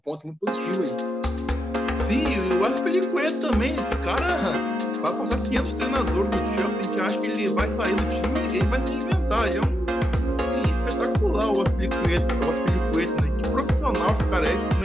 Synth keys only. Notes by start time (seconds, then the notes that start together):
0.47 A#3 C#4 F4 G#4 C5
1.74 A#3 C#4 F4 G#4 C5
2.25 A#3 C#4 F4 G#4 C#5
2.50 A#3 C#4 F4 G#4 C5
3.78 A#3 C#4 F4 G#4 C5
4.29 A#3 C#4 F4 G#4 C#5
4.54 A#3 D#4 F#4 G#4 C5
5.81 A#3 D#4 F#4 G#4 C5
6.32 A#3 D#4 F#4 G#4 D#5
6.57 A#3 D#4 F#4 G#4 C5
7.84 A#3 D#4 F#4 G#4 C5
8.35 A#3 D#4 F#4 G#4 D#5
8.61 A#3 C#4 F4 G#4 C5
9.88 A#3 C#4 F4 G#4 C5
10.39 A#3 C#4 F4 G#4 C#5
10.64 A#3 C#4 F4 G#4 C5
11.91 A#3 C#4 F4 G#4 C5
12.42 A#3 C#4 F4 G#4 C#5
12.67 A#3 D#4 F#4 G#4 C5
13.95 A#3 D#4 F#4 G#4 C5
14.45 A#3 D#4 F#4 G#4 D#5
14.71 A#3 D#4 F#4 G#4 C5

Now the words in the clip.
ponto muito positivo aí. Sim, e o Aspilicueta também, esse cara vai passar 500 treinadores no Chelsea, a gente acha que ele vai sair do time, ele vai se reinventar, ele é um, sim, espetacular o Aspilicueta, o Aspilicueta, né, que profissional esse cara é, como